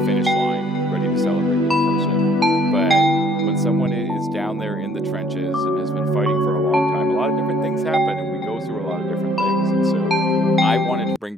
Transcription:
0.00 3.82 D3 medium
0.00 3.82 G3 medium
0.00 3.82 B3 medium
0.00 3.82 E4 medium
0.00 3.82 B4 medium
0.26 0.49 G5 medium
1.70 1.93 B5 medium
2.42 2.87 A5 medium
2.91 3.35 G5 loud
3.86 7.66 D3 medium
3.86 7.66 A3 medium
3.86 7.66 C#4 medium
3.86 7.66 F#4 medium
3.86 7.66 C#5 medium
4.10 4.33 A5 medium
5.54 5.77 D6 medium
6.26 6.71 C#6 medium
6.74 7.66 A5 medium
7.70 11.16 E3 medium
7.70 11.16 G3 medium
7.70 11.16 C4 medium
7.70 11.16 G4 medium
7.70 11.16 C5 medium
7.94 8.17 G5 medium
9.38 9.61 B5 medium
10.11 10.56 A5 medium
10.58 11.03 G5 medium

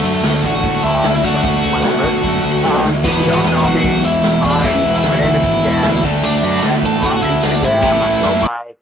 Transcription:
0.00 0.21 F#2 medium
0.00 1.21 D3 medium
0.00 0.40 A3 medium
0.00 1.22 A3 loud
0.00 1.23 D4 loud
0.00 0.45 A4 loud
0.04 crash medium
0.23 0.41 D2 loud
0.23 snare loud
0.23 crash medium
0.43 0.61 A1 medium
0.43 0.82 F#4 medium
0.43 0.82 F#5 loud
0.43 kick medium
0.43 crash medium
0.63 0.82 A2 loud
0.63 kick loud
0.63 crash medium
0.83 1.02 D2 medium
0.83 1.21 E4 medium
0.83 1.25 E5 loud
0.83 crash medium
1.04 1.22 D2 medium
1.04 snare loud
1.04 crash medium
1.22 1.41 D2 medium
1.22 2.82 D3 medium
1.22 2.82 A3 medium
1.22 2.83 D4 loud
1.22 1.43 F#4 medium
1.22 1.44 F#5 medium
1.22 kick medium
1.22 crash medium
1.43 1.62 D2 medium
1.43 1.82 F#4 medium
1.43 1.82 F#5 loud
1.43 kick loud
1.43 crash loud
1.64 1.82 D2 medium
1.64 crash medium
1.83 2.19 B2 medium
1.83 2.79 F#4 medium
1.83 2.79 F#5 medium
1.83 snare loud
1.83 crash medium
2.04 kick loud
2.04 crash medium
2.23 2.42 F#2 medium
2.23 kick loud
2.23 crash medium
2.43 2.61 D2 medium
2.43 crash medium
2.64 2.82 B1 medium
2.64 snare medium
2.84 3.02 D2 loud
2.84 snare medium
3.03 3.22 E1 medium
3.03 4.62 E2 loud
3.03 4.63 B2 loud
3.03 4.63 E3 medium
3.03 3.60 B3 medium
3.03 3.60 B4 medium
3.03 kick loud
3.03 splash loud
3.03 crash loud
3.24 3.42 G#1 medium
3.24 crash medium
3.44 3.62 E1 loud
3.44 snare loud
3.44 crash medium
3.64 3.82 B1 medium
3.64 4.01 F#4 medium
3.64 4.05 F#5 medium
3.64 kick loud
3.64 crash medium
3.84 4.02 B1 medium
3.84 kick loud
3.84 crash medium
4.03 4.21 E1 medium
4.03 4.41 E4 medium
4.03 4.41 E5 loud
4.03 crash medium
4.22 4.41 E1 loud
4.22 snare loud
4.22 crash loud
4.44 4.62 E1 medium
4.44 4.63 D4 medium
4.44 4.63 D5 medium
4.44 kick medium
4.44 crash medium
4.63 4.81 E1 medium
4.63 6.02 E2 loud
4.63 6.03 B2 loud
4.63 6.03 E3 loud
4.63 5.01 E4 medium
4.63 5.05 E5 loud
4.63 kick loud
4.63 crash loud
4.83 5.01 E1 medium
4.83 crash medium
5.03 5.40 D2 loud
5.03 6.01 E4 medium
5.03 6.01 E5 loud
5.03 snare loud
5.03 crash medium
5.23 kick loud
5.23 crash medium
5.43 5.61 G#1 loud
5.43 kick loud
5.43 crash medium
5.63 5.82 E1 medium
5.63 crash medium
5.83 6.01 D2 loud
5.83 snare loud
5.83 crash loud
6.03 6.21 D2 medium
6.03 7.62 D3 loud
6.03 7.63 A3 loud
6.03 7.63 D4 loud
6.03 kick loud
6.03 crash loud
6.23 6.42 D2 medium
6.23 6.61 D4 medium
6.23 6.62 D5 loud
6.23 crash loud
6.42 6.61 F#2 loud
6.42 crash medium
6.62 6.81 D2 medium
6.62 snare loud
6.62 crash loud
6.82 7.01 A1 medium
6.82 7.03 A4 medium
6.82 7.05 A5 loud
6.82 kick medium
6.82 crash medium
7.03 7.21 A2 medium
7.03 7.22 F#4 medium
7.03 7.22 F#5 loud
7.03 kick loud
7.03 crash loud
7.22 7.41 D2 medium
7.22 7.41 E4 medium
7.22 7.43 E5 loud
7.22 crash medium
7.43 7.61 D2 medium
7.43 7.62 D4 medium
7.43 7.63 D5 loud
7.43 snare loud
7.43 crash loud
7.62 7.83 G#1 medium
7.62 8.47 E4 medium
7.62 8.47 E5 loud
7.62 kick medium
7.62 crash medium
7.81 8.01 A1 medium
7.81 8.47 A2 loud
7.81 8.47 E3 loud
7.81 8.47 A3 loud
7.81 kick loud
7.81 crash loud
8.03 8.22 A1 medium
8.03 crash medium
8.23 8.47 F#2 loud
8.23 snare loud
8.23 crash medium
8.42 kick medium
8.42 crash medium

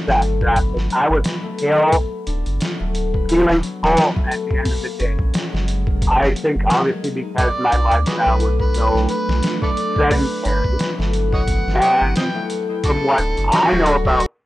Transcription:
0.00 0.89 F#3 loud
0.00 0.56 B3 medium
0.00 2.26 D4 loud
0.00 1.66 E4 medium
0.00 0.41 B4 medium
0.07 0.72 G1 medium
0.07 1.43 A3 loud
0.07 snare soft
0.22 closed hi-hat medium
0.41 1.24 B4 medium
0.41 kick medium
0.56 1.92 B3 medium
0.56 kick loud
0.56 closed hi-hat medium
0.76 0.89 G1 medium
0.76 snare soft
0.90 1.98 F#3 medium
0.90 closed hi-hat medium
1.10 1.23 G1 medium
1.24 3.14 B4 medium
1.24 snare loud
1.24 closed hi-hat medium
1.43 2.79 A3 medium
1.58 closed hi-hat medium
1.77 4.39 E4 medium
1.92 3.29 B3 medium
1.92 kick loud
1.92 closed hi-hat medium
2.27 2.44 D1 medium
2.27 5.06 D4 loud
2.27 closed hi-hat medium
2.46 2.59 F#1 medium
2.46 closed hi-hat soft
2.61 3.62 F#3 medium
2.61 snare loud
2.61 closed hi-hat medium
2.80 3.45 D1 medium
2.80 4.16 A3 medium
2.95 closed hi-hat medium
3.14 3.97 B4 medium
3.14 kick medium
3.29 4.71 B3 medium
3.29 closed hi-hat medium
3.49 3.62 D1 medium
3.49 snare soft
3.63 4.70 F#3 medium
3.63 closed hi-hat medium
3.83 3.96 D1 loud
3.83 snare soft
3.97 4.71 B4 medium
3.97 snare loud
3.97 closed hi-hat medium
4.16 4.71 A3 medium
4.16 kick medium
4.31 closed hi-hat medium
4.51 7.12 E4 medium
4.51 kick medium
4.65 6.01 A#3 medium
4.65 kick loud
4.65 open hi-hat medium
5.00 5.17 F#1 medium
5.00 7.78 C#4 loud
5.00 closed hi-hat medium
5.19 5.32 A#1 medium
5.19 kick medium
5.33 6.34 F#3 medium
5.33 snare loud
5.33 closed hi-hat medium
5.53 6.18 F#1 medium
5.53 6.88 G#3 loud
5.53 snare soft
5.68 closed hi-hat medium
5.87 6.69 A#4 medium
5.87 kick medium
6.01 7.44 A#3 medium
6.01 kick loud
6.01 closed hi-hat medium
6.21 6.34 F#1 medium
6.21 snare soft
6.35 7.43 F#3 medium
6.35 closed hi-hat medium
6.56 6.68 F#1 loud
6.69 7.44 A#4 medium
6.69 snare loud
6.69 closed hi-hat medium
6.89 7.43 G#3 loud
7.04 closed hi-hat medium
7.23 7.78 D#4 medium
7.38 10.08 A3 medium
7.38 8.74 B3 medium
7.38 10.08 D4 medium
7.38 7.47 A4 medium
7.38 12.80 B4 medium
7.38 7.48 B4 medium
7.38 8.01 D5 medium
7.38 kick loud
7.38 closed hi-hat medium
7.72 7.89 B1 medium
7.72 10.45 D4 loud
7.72 closed hi-hat medium
7.91 8.05 D2 medium
7.91 closed hi-hat soft
8.06 9.08 F#3 medium
8.06 8.14 F#4 medium
8.06 8.15 G#4 medium
8.06 8.54 B4 medium
8.06 snare loud
8.06 closed hi-hat medium
8.25 8.90 B1 medium
8.25 9.62 A3 loud
8.40 closed hi-hat medium
8.59 9.42 B4 medium
8.59 9.05 B4 medium
8.59 kick medium
8.74 10.10 B3 medium
8.74 closed hi-hat medium
8.94 9.07 B1 medium
8.94 snare soft
9.09 10.16 F#3 medium
9.09 9.57 B4 medium
9.09 closed hi-hat medium
9.28 9.41 B1 medium
9.28 snare medium
9.43 11.32 B4 medium
9.43 snare loud
9.43 closed hi-hat medium
9.62 10.98 A3 loud
9.62 9.70 A4 medium
9.62 9.70 B4 medium
9.62 10.07 D5 medium
9.62 kick medium
9.77 closed hi-hat medium
9.96 12.57 E4 medium
9.96 kick medium
10.11 11.47 B3 medium
10.11 12.81 E4 medium
10.11 10.43 B4 medium
10.11 kick loud
10.11 open hi-hat medium
10.45 10.62 G1 loud
10.45 13.18 D4 medium
10.45 10.93 B4 medium
10.45 closed hi-hat medium
10.64 10.77 B1 medium
10.64 kick medium
10.79 11.80 F#3 medium
10.79 snare loud
10.79 closed hi-hat medium
10.98 11.63 G1 medium
10.98 12.34 A3 loud
10.98 snare soft
11.13 closed hi-hat medium
11.32 12.15 B4 medium
11.32 11.42 C#5 medium
11.32 11.40 D#5 medium
11.32 11.77 F#5 medium
11.32 kick medium
11.47 12.84 B3 medium
11.47 kick loud
11.47 closed hi-hat medium
11.67 11.80 G1 medium
11.67 snare soft
11.81 12.89 F#3 medium
11.81 11.91 C#5 medium
11.81 11.91 D#5 medium
11.81 12.13 F#5 medium
11.81 closed hi-hat medium
12.01 12.14 G1 medium
12.15 14.04 B4 medium
12.15 12.25 C5 medium
12.15 12.23 D#5 medium
12.15 12.47 G5 medium
12.15 snare loud
12.15 closed hi-hat medium
12.35 13.71 A3 loud
12.50 closed hi-hat medium
12.69 14.26 E4 medium
12.84 14.19 B3 medium
12.84 12.91 D4 medium
12.84 14.26 F#4 medium
12.84 12.92 F#4 medium
12.84 13.46 A4 medium
12.84 14.26 D5 medium
12.84 kick loud
12.84 closed hi-hat medium
13.18 13.35 D1 medium
13.18 14.26 D4 loud
13.18 closed hi-hat medium
13.37 13.50 F#1 medium
13.37 closed hi-hat soft
13.52 14.26 F#3 loud
13.52 13.60 C#4 medium
13.52 13.60 D#4 medium
13.52 14.00 F#4 loud
13.52 snare loud
13.52 closed hi-hat medium
13.71 14.26 D1 medium
13.71 14.26 A3 loud
13.86 closed hi-hat medium
14.05 14.26 F#4 medium
14.05 14.26 B4 medium
14.05 kick medium
14.20 14.26 B3 medium
14.20 closed hi-hat medium

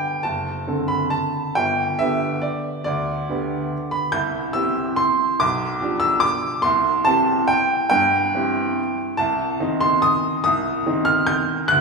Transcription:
0.00 0.21 D3 soft
0.00 0.21 B3 soft
0.00 0.21 G4 soft
0.00 0.24 G5 loud
0.23 0.66 F#1 medium
0.23 0.89 A5 loud
0.67 1.53 D3 soft
0.67 1.53 C4 soft
0.67 1.53 A4 medium
0.88 1.11 B5 loud
1.10 1.56 A5 loud
1.55 1.99 G1 medium
1.55 1.99 G5 loud
1.99 2.82 D3 soft
1.99 2.83 B3 soft
1.99 2.83 G4 medium
1.99 2.43 E5 loud
2.42 2.83 D5 medium
2.84 3.28 D2 medium
2.84 3.93 D5 loud
3.29 4.11 D3 medium
3.29 4.11 B3 medium
3.29 4.11 G4 medium
3.91 4.13 B5 loud
4.12 4.54 C2 medium
4.12 4.55 G6 loud
4.53 5.37 E3 medium
4.53 5.37 C4 medium
4.53 5.38 G4 medium
4.53 4.98 E6 loud
4.96 5.40 C6 loud
5.40 5.81 B1 medium
5.40 6.02 D6 loud
5.81 6.61 F3 medium
5.81 6.61 D4 medium
5.81 6.61 G4 medium
6.00 6.22 E6 loud
6.20 6.64 D6 loud
6.62 7.05 C2 medium
6.62 7.06 C6 loud
7.05 7.88 E3 medium
7.05 7.89 C4 medium
7.05 7.89 G4 medium
7.05 7.50 A5 loud
7.48 7.88 G5 loud
7.90 8.33 G2 medium
7.90 8.97 G5 loud
8.35 9.15 E3 medium
8.35 9.15 C4 medium
8.35 9.15 G4 medium
9.17 9.59 C2 medium
9.17 9.81 A5 loud
9.60 10.41 D#3 medium
9.60 10.41 C4 medium
9.60 10.41 D#4 medium
9.80 10.03 C6 loud
10.02 10.42 D#6 loud
10.44 10.85 C2 medium
10.44 11.07 D#6 loud
10.86 11.67 D#3 medium
10.86 11.66 C4 medium
10.86 11.67 D#4 medium
11.05 11.27 F6 loud
11.27 11.70 G6 loud
11.68 11.81 D2 medium
11.68 11.81 F#6 loud

